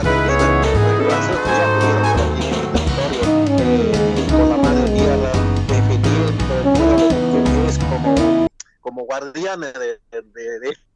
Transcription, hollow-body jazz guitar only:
X:1
M:4/4
L:1/8
Q:"Swing" 1/4=170
K:C#m
V:1 name="Hollow-body jazz guitar" clef=bass
[C,E,B,D] z [C,E,B,D] z [C,E,B,D] z [C,E,B,D] z | [G,,F,A,^B,] z [G,,F,A,B,] z [G,,F,A,B,] z [G,,F,A,B,] z | [C,E,B,D] z [C,E,B,D] z [C,E,B,D] z [C,E,B,D] z | [C,E,B,D] z [C,E,B,D] z [C,E,B,D] z [C,E,B,D] z |
[C,E,B,D] z [C,E,B,D] z [C,E,B,D] z [C,E,B,D] z | [C,E,B,D] z [C,E,B,D] z [C,E,B,D] z [C,E,B,D] z |]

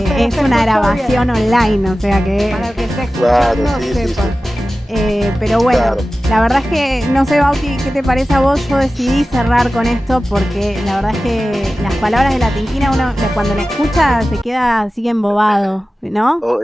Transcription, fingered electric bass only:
X:1
M:4/4
L:1/16
Q:"Swing 16ths" 1/4=117
K:Gm
V:1 name="Fingered electric bass" clef=bass
G,,, z B,,,4 G,,, z B,,,4 G,,,2 z B,,,- | B,,,4- B,,, G,,, G,, C,, z2 G,,, B,,, G,,, z F,,,2 | G,,, z B,,,4 G,,, z B,,,4 G,,,2 z B,,,- | B,,,4- B,,, G,,, G,, C,, z2 G,,, B,,, G,,, z F,,,2 |
G,,, z B,,,4 G,,, z B,,,4 G,,,2 z B,,,- | B,,,4- B,,, G,,, G,, C,, z2 G,,, B,,, G,,, z F,,,2 | G,,,2 F,,,2 D,, G,,,6 G,,,2 z D,, F,,, |]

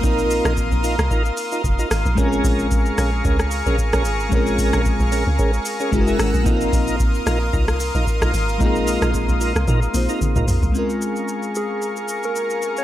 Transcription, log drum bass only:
X:1
M:4/4
L:1/16
Q:"Swing 16ths" 1/4=112
K:Bbm
V:1 name="Log drum bass" clef=bass
B,,,3 B,,,2 B,,,2 C,, z4 F,,, z A,,, B,,, | B,,,2 B,,,4 B,,,2 D,,3 B,,, z B,,, A,,,2 | B,,,3 B,,,2 B,,,2 D,, z4 G,,,2 A,,, B,,, | B,,,2 B,,,4 B,,,2 C,,3 B,,, z B,,, A,,,2 |
B,,,3 B,,,2 B,,,2 C,, B,, z B,,, z2 C,, B,,, B,,, | z16 |]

